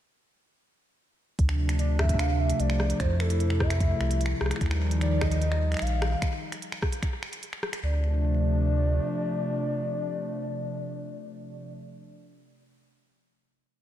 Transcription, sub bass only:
0, 0, Header, 1, 2, 480
1, 0, Start_track
1, 0, Key_signature, -1, "minor"
1, 0, Tempo, 402685
1, 1656, Time_signature, 4, 2, 24, 8
1, 16466, End_track
2, 0, Start_track
2, 0, Title_t, "Sub bass"
2, 0, Program_c, 0, 38
2, 1655, Note_on_c, 0, 38, 97
2, 3018, Note_off_c, 0, 38, 0
2, 3095, Note_on_c, 0, 36, 90
2, 3498, Note_off_c, 0, 36, 0
2, 3575, Note_on_c, 0, 41, 100
2, 4699, Note_off_c, 0, 41, 0
2, 4775, Note_on_c, 0, 36, 87
2, 5179, Note_off_c, 0, 36, 0
2, 5256, Note_on_c, 0, 36, 87
2, 5400, Note_off_c, 0, 36, 0
2, 5495, Note_on_c, 0, 39, 95
2, 6859, Note_off_c, 0, 39, 0
2, 6935, Note_on_c, 0, 34, 94
2, 7338, Note_off_c, 0, 34, 0
2, 9335, Note_on_c, 0, 38, 101
2, 10728, Note_off_c, 0, 38, 0
2, 16466, End_track
0, 0, End_of_file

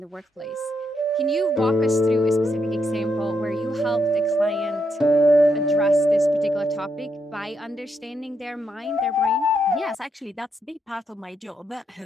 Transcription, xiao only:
0, 0, Header, 1, 2, 480
1, 0, Start_track
1, 0, Tempo, 500000
1, 9548, End_track
2, 0, Start_track
2, 0, Title_t, "Xiao"
2, 0, Program_c, 0, 77
2, 356, Note_on_c, 0, 72, 59
2, 892, Note_off_c, 0, 72, 0
2, 922, Note_on_c, 0, 74, 62
2, 1498, Note_on_c, 0, 69, 61
2, 1512, Note_off_c, 0, 74, 0
2, 2387, Note_on_c, 0, 72, 67
2, 2401, Note_off_c, 0, 69, 0
2, 3639, Note_on_c, 0, 74, 64
2, 3653, Note_off_c, 0, 72, 0
2, 4146, Note_on_c, 0, 75, 78
2, 4160, Note_off_c, 0, 74, 0
2, 4328, Note_off_c, 0, 75, 0
2, 4328, Note_on_c, 0, 76, 78
2, 4812, Note_on_c, 0, 74, 76
2, 4827, Note_off_c, 0, 76, 0
2, 6444, Note_off_c, 0, 74, 0
2, 8483, Note_on_c, 0, 76, 64
2, 8625, Note_on_c, 0, 79, 67
2, 8640, Note_off_c, 0, 76, 0
2, 8747, Note_off_c, 0, 79, 0
2, 8753, Note_on_c, 0, 79, 68
2, 8873, Note_on_c, 0, 81, 70
2, 8887, Note_off_c, 0, 79, 0
2, 9016, Note_off_c, 0, 81, 0
2, 9022, Note_on_c, 0, 81, 72
2, 9170, Note_on_c, 0, 79, 75
2, 9185, Note_off_c, 0, 81, 0
2, 9353, Note_on_c, 0, 76, 66
2, 9367, Note_off_c, 0, 79, 0
2, 9548, Note_off_c, 0, 76, 0
2, 9548, End_track
0, 0, End_of_file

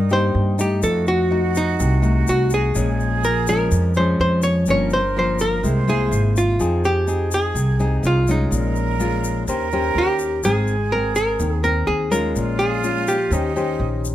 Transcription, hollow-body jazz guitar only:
0, 0, Header, 1, 2, 480
1, 0, Start_track
1, 0, Tempo, 480000
1, 834, Time_signature, 4, 2, 24, 8
1, 14148, End_track
2, 0, Start_track
2, 0, Title_t, "Hollow-body jazz guitar"
2, 0, Program_c, 0, 26
2, 0, Note_on_c, 0, 70, 90
2, 124, Note_off_c, 0, 70, 0
2, 128, Note_on_c, 0, 72, 89
2, 607, Note_on_c, 0, 67, 78
2, 615, Note_off_c, 0, 72, 0
2, 824, Note_off_c, 0, 67, 0
2, 836, Note_on_c, 0, 69, 93
2, 1077, Note_off_c, 0, 69, 0
2, 1081, Note_on_c, 0, 66, 100
2, 1571, Note_off_c, 0, 66, 0
2, 1572, Note_on_c, 0, 63, 90
2, 2293, Note_on_c, 0, 66, 88
2, 2304, Note_off_c, 0, 63, 0
2, 2530, Note_off_c, 0, 66, 0
2, 2540, Note_on_c, 0, 68, 97
2, 3247, Note_on_c, 0, 70, 88
2, 3268, Note_off_c, 0, 68, 0
2, 3479, Note_off_c, 0, 70, 0
2, 3491, Note_on_c, 0, 70, 94
2, 3966, Note_off_c, 0, 70, 0
2, 3970, Note_on_c, 0, 72, 87
2, 4195, Note_off_c, 0, 72, 0
2, 4207, Note_on_c, 0, 72, 96
2, 4430, Note_off_c, 0, 72, 0
2, 4434, Note_on_c, 0, 73, 99
2, 4680, Note_off_c, 0, 73, 0
2, 4704, Note_on_c, 0, 73, 96
2, 4930, Note_off_c, 0, 73, 0
2, 4934, Note_on_c, 0, 72, 103
2, 5170, Note_off_c, 0, 72, 0
2, 5187, Note_on_c, 0, 72, 86
2, 5408, Note_off_c, 0, 72, 0
2, 5412, Note_on_c, 0, 70, 98
2, 5896, Note_off_c, 0, 70, 0
2, 5896, Note_on_c, 0, 68, 85
2, 6373, Note_off_c, 0, 68, 0
2, 6377, Note_on_c, 0, 65, 89
2, 6849, Note_off_c, 0, 65, 0
2, 6853, Note_on_c, 0, 67, 98
2, 7290, Note_off_c, 0, 67, 0
2, 7342, Note_on_c, 0, 68, 95
2, 7852, Note_off_c, 0, 68, 0
2, 7852, Note_on_c, 0, 67, 95
2, 8062, Note_off_c, 0, 67, 0
2, 8066, Note_on_c, 0, 65, 93
2, 8296, Note_off_c, 0, 65, 0
2, 8310, Note_on_c, 0, 63, 77
2, 9691, Note_off_c, 0, 63, 0
2, 9982, Note_on_c, 0, 67, 90
2, 10445, Note_off_c, 0, 67, 0
2, 10449, Note_on_c, 0, 68, 101
2, 10922, Note_on_c, 0, 70, 90
2, 10935, Note_off_c, 0, 68, 0
2, 11148, Note_off_c, 0, 70, 0
2, 11160, Note_on_c, 0, 70, 99
2, 11626, Note_off_c, 0, 70, 0
2, 11638, Note_on_c, 0, 70, 87
2, 11871, Note_on_c, 0, 68, 98
2, 11882, Note_off_c, 0, 70, 0
2, 12116, Note_on_c, 0, 70, 95
2, 12118, Note_off_c, 0, 68, 0
2, 12561, Note_off_c, 0, 70, 0
2, 12589, Note_on_c, 0, 68, 94
2, 13079, Note_off_c, 0, 68, 0
2, 13083, Note_on_c, 0, 67, 79
2, 13997, Note_off_c, 0, 67, 0
2, 14148, End_track
0, 0, End_of_file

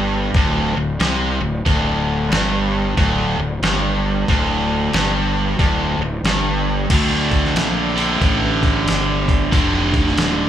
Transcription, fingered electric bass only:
0, 0, Header, 1, 2, 480
1, 0, Start_track
1, 0, Key_signature, -1, "minor"
1, 0, Tempo, 655022
1, 1219, Time_signature, 4, 2, 24, 8
1, 7681, End_track
2, 0, Start_track
2, 0, Title_t, "Fingered electric bass"
2, 0, Program_c, 0, 33
2, 0, Note_on_c, 0, 31, 82
2, 226, Note_off_c, 0, 31, 0
2, 251, Note_on_c, 0, 26, 89
2, 535, Note_off_c, 0, 26, 0
2, 556, Note_on_c, 0, 26, 75
2, 723, Note_off_c, 0, 26, 0
2, 737, Note_on_c, 0, 36, 87
2, 1019, Note_off_c, 0, 36, 0
2, 1042, Note_on_c, 0, 26, 80
2, 1207, Note_off_c, 0, 26, 0
2, 1216, Note_on_c, 0, 26, 82
2, 1669, Note_off_c, 0, 26, 0
2, 1701, Note_on_c, 0, 31, 89
2, 2152, Note_off_c, 0, 31, 0
2, 2179, Note_on_c, 0, 26, 90
2, 2461, Note_off_c, 0, 26, 0
2, 2481, Note_on_c, 0, 26, 83
2, 2647, Note_off_c, 0, 26, 0
2, 2654, Note_on_c, 0, 31, 86
2, 3109, Note_off_c, 0, 31, 0
2, 3139, Note_on_c, 0, 26, 76
2, 3591, Note_off_c, 0, 26, 0
2, 3616, Note_on_c, 0, 31, 87
2, 4070, Note_off_c, 0, 31, 0
2, 4099, Note_on_c, 0, 26, 85
2, 4381, Note_off_c, 0, 26, 0
2, 4393, Note_on_c, 0, 26, 85
2, 4563, Note_off_c, 0, 26, 0
2, 4568, Note_on_c, 0, 31, 85
2, 5025, Note_off_c, 0, 31, 0
2, 5051, Note_on_c, 0, 38, 73
2, 5522, Note_off_c, 0, 38, 0
2, 5531, Note_on_c, 0, 34, 83
2, 6001, Note_off_c, 0, 34, 0
2, 6019, Note_on_c, 0, 33, 77
2, 6485, Note_off_c, 0, 33, 0
2, 6493, Note_on_c, 0, 31, 90
2, 6961, Note_off_c, 0, 31, 0
2, 6977, Note_on_c, 0, 29, 80
2, 7443, Note_off_c, 0, 29, 0
2, 7458, Note_on_c, 0, 27, 88
2, 7681, Note_off_c, 0, 27, 0
2, 7681, End_track
0, 0, End_of_file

